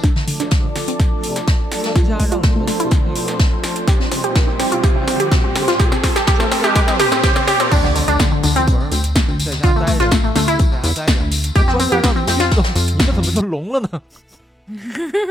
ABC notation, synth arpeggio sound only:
X:1
M:4/4
L:1/16
Q:1/4=125
K:Dm
V:1 name="Synth arpeggio sound"
D D, D, D D, D, D, C8 z | F A, A, F A, A, A, E8 z | G C C G C C C F G C C G C C C F | G C C G G C C G G C G C G C G C |
D D, D, D D, D, D, C8 z | F A, A, F A, A, A, E8 z | G C C G C C C F8 z |]